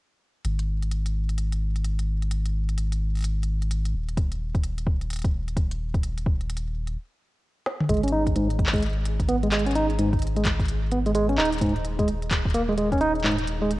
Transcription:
0.45 analog synth bass G#1, closed hi-hat
0.59 closed hi-hat
0.83 closed hi-hat
0.92 closed hi-hat
1.06 closed hi-hat
1.29 closed hi-hat
1.38 closed hi-hat
1.52 closed hi-hat
1.76 closed hi-hat
1.85 closed hi-hat
1.99 closed hi-hat
2.22 closed hi-hat
2.31 closed hi-hat
2.45 closed hi-hat
2.69 closed hi-hat
2.77 closed hi-hat
2.92 closed hi-hat
3.15 closed hi-hat
3.17 closed hi-hat
3.19 closed hi-hat
3.20 closed hi-hat
3.22 closed hi-hat
3.24 closed hi-hat
3.43 closed hi-hat
3.62 closed hi-hat
3.71 closed hi-hat
3.85 closed hi-hat
3.94 analog synth bass D#1
4.08 closed hi-hat
4.17 kick, closed hi-hat
4.32 closed hi-hat
4.55 kick, closed hi-hat
4.64 closed hi-hat
4.78 closed hi-hat
4.87 kick
5.01 closed hi-hat
5.10 closed hi-hat
5.13 closed hi-hat
5.16 closed hi-hat
5.19 closed hi-hat
5.22 kick, closed hi-hat
5.25 closed hi-hat
5.48 closed hi-hat
5.57 kick, closed hi-hat
5.71 closed hi-hat
5.94 kick, closed hi-hat
6.03 closed hi-hat
6.18 closed hi-hat
6.26 kick
6.41 closed hi-hat
6.50 closed hi-hat
6.57 closed hi-hat
6.87 closed hi-hat
7.66 snare
7.80 mid tom
7.89 analog synth bass G#1, tine electric piano G#3, kick, closed hi-hat
7.94 closed hi-hat
7.97 closed hi-hat
8.04 tine electric piano C#4, closed hi-hat
8.08 closed hi-hat
8.13 tine electric piano D#4
8.27 kick, closed hi-hat
8.36 tine electric piano G#2, closed hi-hat
8.50 closed hi-hat
8.59 kick, closed hi-hat
8.66 clap
8.73 tine electric piano G#3, kick, closed hi-hat
8.76 closed hi-hat
8.78 closed hi-hat
8.80 closed hi-hat
8.82 closed hi-hat
8.86 closed hi-hat
8.90 closed hi-hat
8.93 closed hi-hat
9.06 closed hi-hat
9.20 kick, closed hi-hat
9.29 tine electric piano B3, closed hi-hat
9.43 tine electric piano G#3, closed hi-hat
9.52 tine electric piano G#3, clap, closed hi-hat
9.59 closed hi-hat
9.66 tine electric piano C#4, closed hi-hat
9.71 closed hi-hat
9.75 tine electric piano D#4, closed hi-hat
9.90 closed hi-hat
9.98 tine electric piano G#2, closed hi-hat
10.13 kick, closed hi-hat
10.19 closed hi-hat
10.22 closed hi-hat
10.27 closed hi-hat
10.36 tine electric piano G#3, closed hi-hat
10.45 kick, clap, closed hi-hat
10.59 kick, closed hi-hat
10.65 closed hi-hat
10.68 closed hi-hat
10.91 tine electric piano B3, closed hi-hat
11.06 tine electric piano G#3, closed hi-hat
11.15 tine electric piano G#3, closed hi-hat
11.29 tine electric piano C#4, closed hi-hat
11.38 analog synth bass D#1, tine electric piano D#4, clap
11.45 closed hi-hat
11.52 closed hi-hat
11.58 tine electric piano G#2, kick, closed hi-hat
11.61 closed hi-hat
11.69 closed hi-hat
11.76 closed hi-hat
11.85 closed hi-hat
11.99 tine electric piano G#3, kick, closed hi-hat
12.08 closed hi-hat
12.22 closed hi-hat
12.31 kick, clap, closed hi-hat
12.45 kick
12.50 closed hi-hat
12.54 tine electric piano A#3, closed hi-hat
12.69 tine electric piano G#3
12.78 tine electric piano G#3, closed hi-hat
12.92 tine electric piano C#4, kick, closed hi-hat
12.98 closed hi-hat
13.01 tine electric piano D#4, closed hi-hat
13.15 closed hi-hat
13.20 closed hi-hat
13.24 tine electric piano G#2, clap, closed hi-hat
13.31 closed hi-hat
13.38 closed hi-hat
13.47 closed hi-hat
13.62 tine electric piano G#3
13.71 closed hi-hat

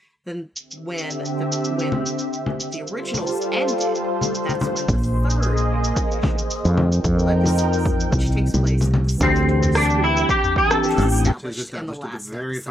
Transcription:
0.56 analog synth pad D3 C4 G4 E5, shaker
0.71 shaker
0.98 shaker
1.10 shaker
1.25 shaker
1.52 shaker
1.64 shaker
1.79 shaker
1.92 high conga
2.06 shaker
2.19 shaker
2.33 shaker
2.46 high conga
2.60 shaker
2.72 analog synth pad G3 F4 A4 C5, shaker
2.87 shaker
3.14 high conga, shaker
3.27 shaker
3.41 shaker
3.68 shaker
3.81 shaker
3.95 shaker
4.21 high conga, shaker
4.35 shaker
4.49 high conga, shaker
4.61 high conga
4.76 shaker
4.89 fretless electric bass A#1, analog synth pad A#3 G#4 D#5, kick, shaker
5.03 shaker
5.30 shaker
5.43 shaker
5.57 shaker
5.84 shaker
5.97 kick, shaker
6.11 shaker
6.23 kick, high conga
6.38 shaker
6.51 shaker
6.65 fretless electric bass F2, shaker
6.77 analog synth pad F3 D#4 A#4 G5, high conga
6.92 shaker
7.04 fretless electric bass F2, kick, shaker
7.19 shaker
7.46 high conga, shaker
7.58 shaker
7.73 shaker
7.86 kick
8.00 shaker
8.12 fretless electric bass C2, kick, shaker
8.27 shaker
8.54 fretless electric bass C2, high conga, shaker
8.67 shaker
8.81 high conga, shaker
8.94 high conga
9.09 shaker
9.18 fretless electric bass D2, tine electric piano E3 C4 D4, synth texture G4 G5, kick, shaker
9.23 clean electric guitar C4, tine electric piano G4
9.36 shaker
9.63 mid tom, shaker
9.75 clean electric guitar D4, cross-stick, shaker
9.90 shaker
10.04 clean electric guitar E4
10.17 shaker
10.29 clean electric guitar G4, kick, shaker
10.44 mid tom, shaker
10.56 clean electric guitar A4, kick
10.68 tine electric piano E3 C4 D4, cross-stick, shaker
10.73 tine electric piano G4
10.83 shaker
10.98 fretless electric bass A1, shaker
11.25 mid tom, shaker

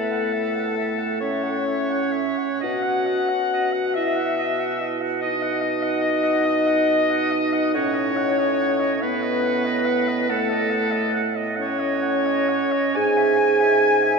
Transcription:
Already playing: bassoon A2, french horn A3, oboe A4, flute A4, clarinet E5
0.12 clarinet F#5
0.34 clarinet E5
0.56 clarinet F#5
0.77 clarinet E5
0.98 clarinet F#5
1.21 french horn C#4, oboe C#5, flute C#5, clarinet E5
1.43 clarinet F#5
1.66 clarinet E5
1.90 clarinet F#5
2.13 clarinet E5
2.38 clarinet F#5
2.60 bassoon B2, clarinet D#5, flute F#5, oboe F#5
2.65 french horn F#4
2.83 clarinet F#5
3.06 clarinet D#5
3.29 clarinet F#5
3.53 clarinet D#5
3.73 clarinet F#5
3.94 french horn E4, clarinet D#5, flute E5, oboe E5
4.16 clarinet F#5
4.38 clarinet D#5
4.59 clarinet F#5
4.80 clarinet D#5
5.01 clarinet F#5
5.22 french horn D#4, oboe D#5, flute D#5, clarinet D#5
5.43 clarinet F#5
5.62 clarinet D#5
5.83 clarinet F#5
6.03 clarinet D#5
6.24 clarinet F#5
6.46 clarinet D#5
6.67 clarinet F#5
6.89 clarinet D#5
7.10 clarinet F#5
7.32 clarinet D#5
7.53 clarinet F#5
7.74 bassoon A2, french horn C#4, oboe C#5, flute C#5, clarinet F#5
7.95 clarinet D#5
8.17 clarinet F#5
8.39 clarinet D#5
8.60 clarinet F#5
8.80 clarinet D#5
9.02 french horn B3, oboe B4, flute B4, clarinet F#5
9.22 clarinet D#5
9.43 clarinet F#5
9.65 clarinet D#5
9.86 clarinet F#5
10.08 clarinet D#5
10.29 french horn A3, flute A4, oboe A4, clarinet F#5
10.50 clarinet D#5
10.71 clarinet F#5
10.92 clarinet D#5
11.14 clarinet F#5
11.36 clarinet D#5
11.56 french horn C#4, oboe C#5, clarinet F#5
11.60 flute C#5
11.80 clarinet D#5
12.02 clarinet F#5
12.26 clarinet D#5
12.49 clarinet F#5
12.72 clarinet D#5
12.94 bassoon G#2, french horn G#4, flute G#5, clarinet G#5, oboe G#5
13.17 clarinet E5
13.38 clarinet G#5
13.61 clarinet E5
13.80 clarinet G#5
14.03 clarinet E5

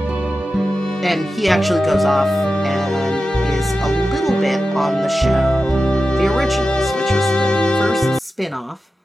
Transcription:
Already playing: fretless electric bass D2, steel-string acoustic guitar G2 D3 G3, string section G3 D4 E4 D5, violin D4, flugelhorn B4
0.09 steel-string acoustic guitar F#4
0.53 steel-string acoustic guitar D3, fretless electric bass G3, violin F#4
1.46 fretless electric bass G2, string section D#3 F4 A#4, violin G4, flugelhorn D#5
1.50 steel-string acoustic guitar G2 D#3 G3 G4
1.56 flugelhorn D5
1.63 flugelhorn D#5
1.94 fretless electric bass G2, steel-string acoustic guitar G3
2.44 steel-string acoustic guitar D#3, flugelhorn D5
2.87 flugelhorn A#4
3.34 fretless electric bass A#1, steel-string acoustic guitar G2
3.83 steel-string acoustic guitar G4
4.28 steel-string acoustic guitar D#3, fretless electric bass G3, flugelhorn D5
4.76 flugelhorn E5
5.21 fretless electric bass C2, string section C3 E4, steel-string acoustic guitar C3 E3 G3 C4 E4, violin G4
5.63 flugelhorn C5
5.69 fretless electric bass C2, steel-string acoustic guitar G3, flugelhorn D5
6.17 steel-string acoustic guitar E3
6.87 flugelhorn C5
7.09 steel-string acoustic guitar G2, fretless electric bass G2, string section A3
7.55 steel-string acoustic guitar E4
8.01 fretless electric bass C3, steel-string acoustic guitar E3

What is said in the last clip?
and he actually goes off and is a little bit on the show The Originals, which was the first spin-off